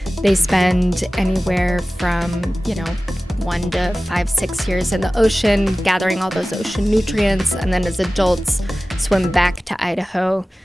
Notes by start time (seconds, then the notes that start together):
0.06 E1 G3, open hi-hat
0.17 E4, closed hi-hat
0.28 kick, clap, closed hi-hat
0.39 E3, closed hi-hat
0.49 E2, cross-stick, clap, open hi-hat
0.60 G3, closed hi-hat
0.71 E4, kick, closed hi-hat
0.82 closed hi-hat
0.92 B1 E3, open hi-hat
1.04 closed hi-hat
1.14 G3, kick, cross-stick, clap, closed hi-hat
1.25 E4, closed hi-hat
1.35 E1, open hi-hat
1.47 E3, closed hi-hat
1.57 kick, closed hi-hat
1.68 G3, closed hi-hat
1.78 E1 E4, cross-stick, open hi-hat
1.90 closed hi-hat
2.00 E3, kick, clap, closed hi-hat
2.11 closed hi-hat
2.22 B1 G3, clap, open hi-hat
2.33 E4, closed hi-hat
2.43 kick, cross-stick, closed hi-hat
2.55 E3, closed hi-hat
2.65 G1, open hi-hat
2.76 G3, closed hi-hat
2.87 E4, kick, clap, closed hi-hat
2.98 closed hi-hat
3.08 E1 E3, cross-stick, open hi-hat
3.19 closed hi-hat
3.30 G3, kick, closed hi-hat
3.41 E4, closed hi-hat
3.51 E1, open hi-hat
3.63 E3, closed hi-hat
3.73 kick, cross-stick, clap, closed hi-hat
3.84 G3, closed hi-hat
3.95 E2 E4, open hi-hat
4.06 closed hi-hat
4.16 E3, kick, closed hi-hat
4.27 closed hi-hat
4.38 B1 G3, cross-stick, open hi-hat
4.49 E4, closed hi-hat
4.59 kick, clap, closed hi-hat
4.71 E3, closed hi-hat
4.81 E1, open hi-hat
4.92 G3, closed hi-hat
5.02 E4, kick, cross-stick, closed hi-hat
5.14 closed hi-hat
5.24 E1 E3, open hi-hat
5.35 closed hi-hat
5.45 G3, kick, clap, closed hi-hat
5.57 E4, closed hi-hat
5.67 B1, cross-stick, clap, open hi-hat
5.78 E3, closed hi-hat
5.89 closed hi-hat
6.00 G3, closed hi-hat
6.10 E4, open hi-hat
6.22 closed hi-hat
6.32 E3, cross-stick, clap, closed hi-hat
6.43 snare, closed hi-hat
6.53 G3, open hi-hat
6.65 E4, snare, closed hi-hat
6.75 E3, kick, cross-stick, closed hi-hat, crash
6.86 closed hi-hat
6.97 E1 G3, open hi-hat
7.08 D3, closed hi-hat
7.18 kick, clap, closed hi-hat
7.30 E3, closed hi-hat
7.40 E2, cross-stick, clap, open hi-hat
7.51 G3 B3 E4 E5, closed hi-hat
7.61 D3, kick, closed hi-hat
7.73 closed hi-hat
7.83 B1 E3, open hi-hat
7.94 closed hi-hat
8.05 G3, kick, cross-stick, clap, closed hi-hat
8.16 D3, closed hi-hat
8.26 E1, open hi-hat
8.38 E3, closed hi-hat
8.48 kick, closed hi-hat
8.59 G3, closed hi-hat
8.69 E1 D3, cross-stick, open hi-hat
8.81 closed hi-hat
8.91 E3, kick, clap, closed hi-hat
9.02 closed hi-hat
9.12 B1 G3, clap, open hi-hat
9.24 D3 B3 E4 E5, closed hi-hat
9.34 kick, cross-stick, closed hi-hat
9.45 E3, closed hi-hat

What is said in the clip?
They spend anywhere from, you know, one to five, six years in the ocean, gathering all those ocean nutrients. And then as adults, swim back to Idaho.